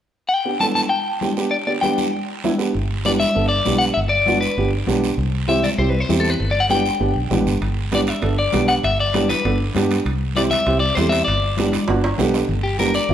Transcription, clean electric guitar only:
0, 0, Header, 1, 2, 480
1, 0, Start_track
1, 0, Key_signature, 1, "major"
1, 0, Tempo, 304723
1, 477, Time_signature, 4, 2, 24, 8
1, 20697, End_track
2, 0, Start_track
2, 0, Title_t, "Clean electric guitar"
2, 0, Program_c, 0, 27
2, 451, Note_on_c, 0, 79, 82
2, 947, Note_off_c, 0, 79, 0
2, 953, Note_on_c, 0, 81, 81
2, 1032, Note_off_c, 0, 81, 0
2, 1187, Note_on_c, 0, 81, 81
2, 1265, Note_off_c, 0, 81, 0
2, 1409, Note_on_c, 0, 79, 78
2, 2323, Note_off_c, 0, 79, 0
2, 2376, Note_on_c, 0, 74, 73
2, 2455, Note_off_c, 0, 74, 0
2, 2632, Note_on_c, 0, 74, 69
2, 2711, Note_off_c, 0, 74, 0
2, 2857, Note_on_c, 0, 79, 74
2, 3539, Note_off_c, 0, 79, 0
2, 4818, Note_on_c, 0, 74, 79
2, 4897, Note_off_c, 0, 74, 0
2, 5034, Note_on_c, 0, 76, 94
2, 5483, Note_off_c, 0, 76, 0
2, 5490, Note_on_c, 0, 74, 78
2, 5955, Note_off_c, 0, 74, 0
2, 5961, Note_on_c, 0, 78, 95
2, 6040, Note_off_c, 0, 78, 0
2, 6203, Note_on_c, 0, 76, 92
2, 6282, Note_off_c, 0, 76, 0
2, 6447, Note_on_c, 0, 74, 93
2, 6934, Note_off_c, 0, 74, 0
2, 6940, Note_on_c, 0, 71, 68
2, 7399, Note_off_c, 0, 71, 0
2, 8643, Note_on_c, 0, 76, 83
2, 8878, Note_on_c, 0, 74, 79
2, 8892, Note_off_c, 0, 76, 0
2, 8957, Note_off_c, 0, 74, 0
2, 9112, Note_on_c, 0, 72, 85
2, 9285, Note_off_c, 0, 72, 0
2, 9285, Note_on_c, 0, 71, 75
2, 9458, Note_off_c, 0, 71, 0
2, 9458, Note_on_c, 0, 72, 75
2, 9767, Note_on_c, 0, 69, 69
2, 9771, Note_off_c, 0, 72, 0
2, 9920, Note_off_c, 0, 69, 0
2, 9920, Note_on_c, 0, 71, 84
2, 10252, Note_off_c, 0, 71, 0
2, 10257, Note_on_c, 0, 74, 90
2, 10399, Note_on_c, 0, 78, 83
2, 10415, Note_off_c, 0, 74, 0
2, 10472, Note_off_c, 0, 78, 0
2, 10565, Note_on_c, 0, 79, 91
2, 11460, Note_off_c, 0, 79, 0
2, 12520, Note_on_c, 0, 74, 82
2, 12598, Note_off_c, 0, 74, 0
2, 12732, Note_on_c, 0, 76, 84
2, 13204, Note_off_c, 0, 76, 0
2, 13211, Note_on_c, 0, 74, 89
2, 13671, Note_off_c, 0, 74, 0
2, 13678, Note_on_c, 0, 78, 106
2, 13757, Note_off_c, 0, 78, 0
2, 13931, Note_on_c, 0, 76, 94
2, 14172, Note_off_c, 0, 76, 0
2, 14182, Note_on_c, 0, 74, 83
2, 14617, Note_off_c, 0, 74, 0
2, 14639, Note_on_c, 0, 71, 71
2, 15085, Note_off_c, 0, 71, 0
2, 16328, Note_on_c, 0, 74, 94
2, 16407, Note_off_c, 0, 74, 0
2, 16551, Note_on_c, 0, 76, 95
2, 17005, Note_off_c, 0, 76, 0
2, 17011, Note_on_c, 0, 74, 85
2, 17245, Note_off_c, 0, 74, 0
2, 17250, Note_on_c, 0, 72, 85
2, 17475, Note_on_c, 0, 76, 97
2, 17510, Note_off_c, 0, 72, 0
2, 17707, Note_off_c, 0, 76, 0
2, 17713, Note_on_c, 0, 74, 79
2, 19109, Note_off_c, 0, 74, 0
2, 19900, Note_on_c, 0, 67, 78
2, 20139, Note_off_c, 0, 67, 0
2, 20153, Note_on_c, 0, 70, 74
2, 20385, Note_off_c, 0, 70, 0
2, 20395, Note_on_c, 0, 74, 80
2, 20697, Note_off_c, 0, 74, 0
2, 20697, End_track
0, 0, End_of_file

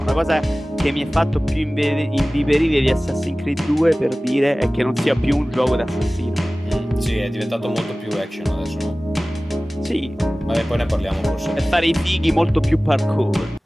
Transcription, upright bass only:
0, 0, Header, 1, 2, 480
1, 0, Start_track
1, 0, Tempo, 697674
1, 60, Time_signature, 4, 2, 24, 8
1, 9340, End_track
2, 0, Start_track
2, 0, Title_t, "Upright bass"
2, 0, Program_c, 0, 32
2, 0, Note_on_c, 0, 39, 76
2, 524, Note_off_c, 0, 39, 0
2, 547, Note_on_c, 0, 39, 89
2, 758, Note_off_c, 0, 39, 0
2, 784, Note_on_c, 0, 44, 93
2, 1506, Note_on_c, 0, 34, 98
2, 1516, Note_off_c, 0, 44, 0
2, 1983, Note_off_c, 0, 34, 0
2, 1983, Note_on_c, 0, 41, 90
2, 2681, Note_off_c, 0, 41, 0
2, 3181, Note_on_c, 0, 46, 95
2, 3880, Note_off_c, 0, 46, 0
2, 3902, Note_on_c, 0, 41, 98
2, 4601, Note_off_c, 0, 41, 0
2, 4626, Note_on_c, 0, 46, 96
2, 5213, Note_off_c, 0, 46, 0
2, 5822, Note_on_c, 0, 39, 92
2, 7001, Note_off_c, 0, 39, 0
2, 7021, Note_on_c, 0, 41, 97
2, 7140, Note_off_c, 0, 41, 0
2, 7161, Note_on_c, 0, 39, 85
2, 7612, Note_off_c, 0, 39, 0
2, 7641, Note_on_c, 0, 39, 77
2, 8203, Note_off_c, 0, 39, 0
2, 8224, Note_on_c, 0, 39, 89
2, 8437, Note_off_c, 0, 39, 0
2, 8463, Note_on_c, 0, 44, 94
2, 9183, Note_on_c, 0, 34, 100
2, 9193, Note_off_c, 0, 44, 0
2, 9340, Note_off_c, 0, 34, 0
2, 9340, End_track
0, 0, End_of_file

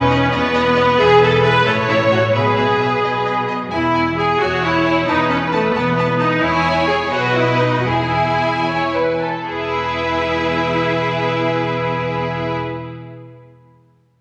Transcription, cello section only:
0, 0, Header, 1, 2, 480
1, 0, Start_track
1, 0, Key_signature, 4, "major"
1, 0, Tempo, 444444
1, 1068, Time_signature, 6, 3, 24, 8
1, 2033, Tempo, 455581
1, 7793, Tempo, 520833
1, 9233, Tempo, 556070
1, 13799, End_track
2, 0, Start_track
2, 0, Title_t, "Cello section"
2, 0, Program_c, 0, 48
2, 0, Note_on_c, 0, 40, 67
2, 266, Note_off_c, 0, 40, 0
2, 349, Note_on_c, 0, 40, 72
2, 982, Note_off_c, 0, 40, 0
2, 1071, Note_on_c, 0, 40, 80
2, 1704, Note_off_c, 0, 40, 0
2, 1796, Note_on_c, 0, 45, 65
2, 2435, Note_off_c, 0, 45, 0
2, 2524, Note_on_c, 0, 47, 57
2, 3161, Note_off_c, 0, 47, 0
2, 3249, Note_on_c, 0, 47, 48
2, 3887, Note_off_c, 0, 47, 0
2, 3970, Note_on_c, 0, 40, 62
2, 4607, Note_off_c, 0, 40, 0
2, 4687, Note_on_c, 0, 40, 50
2, 5316, Note_off_c, 0, 40, 0
2, 5396, Note_on_c, 0, 40, 60
2, 6017, Note_off_c, 0, 40, 0
2, 6098, Note_on_c, 0, 40, 62
2, 6725, Note_off_c, 0, 40, 0
2, 6813, Note_on_c, 0, 40, 55
2, 7501, Note_off_c, 0, 40, 0
2, 7539, Note_on_c, 0, 47, 57
2, 8238, Note_off_c, 0, 47, 0
2, 8255, Note_on_c, 0, 40, 49
2, 9506, Note_off_c, 0, 40, 0
2, 9722, Note_on_c, 0, 40, 49
2, 12372, Note_off_c, 0, 40, 0
2, 13799, End_track
0, 0, End_of_file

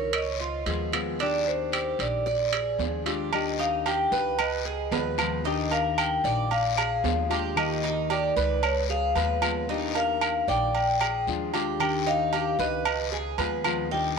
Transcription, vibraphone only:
0, 0, Header, 1, 2, 480
1, 0, Start_track
1, 0, Key_signature, -3, "major"
1, 0, Tempo, 530035
1, 1086, Time_signature, 4, 2, 24, 8
1, 12841, End_track
2, 0, Start_track
2, 0, Title_t, "Vibraphone"
2, 0, Program_c, 0, 11
2, 0, Note_on_c, 0, 70, 82
2, 136, Note_off_c, 0, 70, 0
2, 139, Note_on_c, 0, 75, 94
2, 817, Note_off_c, 0, 75, 0
2, 1092, Note_on_c, 0, 74, 105
2, 1313, Note_off_c, 0, 74, 0
2, 1335, Note_on_c, 0, 72, 99
2, 1779, Note_off_c, 0, 72, 0
2, 1816, Note_on_c, 0, 74, 92
2, 2498, Note_off_c, 0, 74, 0
2, 3019, Note_on_c, 0, 75, 90
2, 3239, Note_off_c, 0, 75, 0
2, 3254, Note_on_c, 0, 77, 87
2, 3498, Note_on_c, 0, 79, 104
2, 3501, Note_off_c, 0, 77, 0
2, 3943, Note_off_c, 0, 79, 0
2, 3978, Note_on_c, 0, 75, 83
2, 4661, Note_off_c, 0, 75, 0
2, 4937, Note_on_c, 0, 75, 94
2, 5180, Note_on_c, 0, 77, 98
2, 5183, Note_off_c, 0, 75, 0
2, 5416, Note_on_c, 0, 79, 103
2, 5425, Note_off_c, 0, 77, 0
2, 5862, Note_off_c, 0, 79, 0
2, 5900, Note_on_c, 0, 77, 95
2, 6581, Note_off_c, 0, 77, 0
2, 6867, Note_on_c, 0, 75, 99
2, 7343, Note_on_c, 0, 74, 97
2, 7355, Note_off_c, 0, 75, 0
2, 7785, Note_off_c, 0, 74, 0
2, 7823, Note_on_c, 0, 73, 92
2, 7928, Note_off_c, 0, 73, 0
2, 8063, Note_on_c, 0, 77, 105
2, 8504, Note_off_c, 0, 77, 0
2, 8787, Note_on_c, 0, 75, 84
2, 9019, Note_on_c, 0, 77, 97
2, 9026, Note_off_c, 0, 75, 0
2, 9461, Note_off_c, 0, 77, 0
2, 9502, Note_on_c, 0, 79, 102
2, 10178, Note_off_c, 0, 79, 0
2, 10696, Note_on_c, 0, 79, 99
2, 10934, Note_on_c, 0, 77, 86
2, 10937, Note_off_c, 0, 79, 0
2, 11411, Note_on_c, 0, 75, 92
2, 11422, Note_off_c, 0, 77, 0
2, 11896, Note_on_c, 0, 80, 107
2, 11900, Note_off_c, 0, 75, 0
2, 12334, Note_off_c, 0, 80, 0
2, 12606, Note_on_c, 0, 79, 102
2, 12712, Note_off_c, 0, 79, 0
2, 12841, End_track
0, 0, End_of_file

